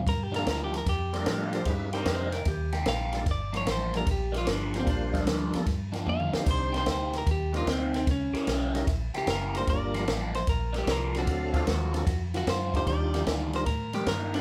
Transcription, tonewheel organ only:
X:1
M:4/4
L:1/8
Q:"Swing" 1/4=150
K:Gm
V:1 name="Tonewheel organ"
z [G,B,DFA] z3 [G,DFAB]3 | [_A,^CE=E=B] [G,=CD_E_B]2 z4 [G,B,DF=A] | z3 [G,B,DFA] z3 [G,B,DFc]- | [G,B,DFc]2 z [G,B,DFA] z3 [G,CDEc]- |
[G,CDEc]2 z3 [G,CDEB] z2 | z3 [G,^CE=E^A] z3 [G,^A,DFA]- | [G,^A,DF^A]2 z4 z [^F,CD=A=f]- | [^F,CDA=f]2 z [^F,CD^EA] z3 [G,D_E^EG]- |
[G,DE^EG]2 z [G,D_EFB] z3 [^F,CD=FA] |]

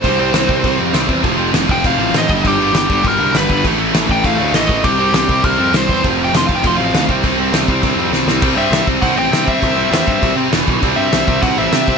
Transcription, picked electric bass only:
X:1
M:4/4
L:1/8
Q:1/4=200
K:C
V:1 name="Picked electric bass" clef=bass
C,,2 C,, C,, C,, F,, C,, E,, | F,,,2 F,,, F,,, F,,, A,,, A,,, G,,, | G,,,2 G,,, G,,, G,,, C,, G,,, G,,, | A,,,2 A,,, A,,, A,,, D,, A,,, A,,, |
C,,2 C,, C,, C,, F,, C,, E,, | F,,,2 F,,, F,,, F,,, A,,, D,, C,, | C,,2 C,, C,, C,, F,, C,, C,, | [K:Clyd] C,, G,, C,, C,, C,, A,,, C,2 |
C,,2 E,, G,, C,, C, E,,, B,,, | C,, G,, C,, C,, C,, A,,, C,2 |]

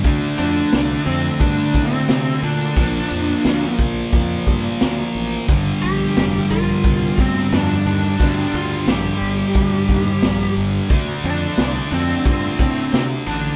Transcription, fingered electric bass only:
X:1
M:4/4
L:1/8
Q:1/4=88
K:Gm
V:1 name="Fingered electric bass" clef=bass
D,, F,, C,, F,, G,, A,, C, B,, | B,,, F,, D,, B,,, F,, G,, D,, A,,, | G,,, B,,, F,,, B,,, C,, D,, F,, E,, | D,, D,, B,,, G,,, D,, E,, B,,, G,,, |
D,, F,, C,, F,, G,, A,, C, A,,, |]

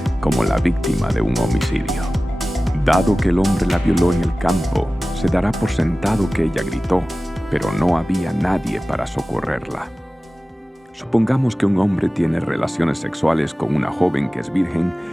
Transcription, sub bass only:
X:1
M:4/4
L:1/16
Q:"Swing 16ths" 1/4=115
K:Em
V:1 name="Sub bass" clef=bass
E,,,2 z A,,,3 D,,,4 z B,,, z2 E,,,2- | E,,,2 z A,,,3 D,,,4 z E,,, z2 B,,, E,,, | E,,,2 z A,,,3 D,,,4 z B,,, z2 E,,,2- | E,,,2 z A,,,3 D,,,4 z E,,, B,,, z3 |
E,,,2 z A,,,3 D,,,4 z B,,, z2 E,,,2- | E,,,2 z A,,,3 D,,,4 z E,,, z2 B,,, E,,, |]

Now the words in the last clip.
como la víctima de un homicidio. Dado que el hombre la violó en el campo, se dará por sentado que ella gritó, pero no había nadie para socorrerla. Supongamos que un hombre tiene relaciones sexuales con una joven que es virgen,